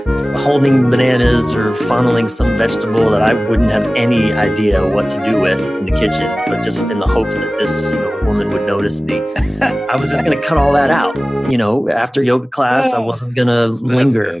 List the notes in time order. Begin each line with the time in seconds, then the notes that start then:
0.06 C#2 F4 A#4, davul low
0.23 G#4 C5
0.34 G#3 C#4 F4 G#4, davul high
0.53 A#4 C#5
0.64 G#1 G#4 C5, davul high
0.81 F#4 A#4
0.93 G#3 C#4 F4 G#4, davul high
1.10 F4 G#4
1.23 D#2 D#4 F#4, davul low
1.39 davul high
1.52 F#3 A#3 D#4 F4 F#4, davul high
1.56 G#4
1.80 A#1 F#4 A#4, davul high
1.90 G#4 C5
1.98 F#4 A#4
2.10 F#3 A#3 D#4 F#4, davul high
2.40 G#1 G#4 C5, davul low
2.56 F#4 A#4, davul high
2.69 G#3 C4 D#4 G#4, davul high
2.86 F4 G#4
2.98 D#2 F#4 A#4, davul high
3.15 G#4 C5
3.27 G#3 C4 D#4 G#4, davul high
3.44 A#4 C#5
3.56 G#1 C5 D#5, davul low
3.72 davul high
3.85 G#3 C4 D#4 G#4 A#4 C#5, davul high
4.01 davul high
4.14 D#2 G#4 C5, davul high
4.30 davul high
4.43 G#3 C4 D#4 G#4, davul high
4.59 davul high
4.71 C#2 C#5, davul low
4.75 G#4
4.88 C5 D#5, davul high
5.00 G#3 C#4 F4, davul high
5.04 G#4
5.19 C#5 F5
5.30 C#2 G#4 D#5, davul high
5.48 A#4 C#5
5.59 G#3 C#4, davul high
5.63 F4 G#4
5.89 D#2 A#4 D#5, davul low
6.05 C#5 F5, davul high
6.19 A#3 D#4 F#4 A#4, davul high
6.36 D#5 F#5
6.47 A#1 A#4 F5, davul high
6.52 C5 D#5
6.56 C#5 F5
6.76 A#3 D#4 F#4 A#4, davul high
7.06 G#1 F#4 A#4, davul low
7.21 G#4 C5, davul high
7.35 C4 D#4 G#4 C5, davul high
7.51 A#4 C#5
7.63 D#2 G#4 C5, davul high
7.82 G#4 C5
7.93 C4 D#4 G#4 C5, davul high
8.11 F#4 A#4
8.22 G#1 D#4 G#4, davul low
8.38 davul high
8.50 C4 D#4 G#4 C5, davul high
8.67 davul high
8.79 D#2, davul high
8.96 davul high
9.09 C4 D#4 G#4 C5, davul high
9.39 G#1, davul low
9.55 davul high
9.68 C4 D#4 G#4 C5 F#5, davul high
9.87 F5
9.98 D#2, davul high
10.26 C4 D#4 G#4 C5 D#5, davul high
10.44 davul high
10.56 F#1 C#5, davul low
10.73 davul high
10.85 A#3 C#4 F#4 A#4 C5, davul high
11.03 A#4
11.14 C#2 G#4, davul high
11.43 A#3 C#4 F#4 A#4, davul high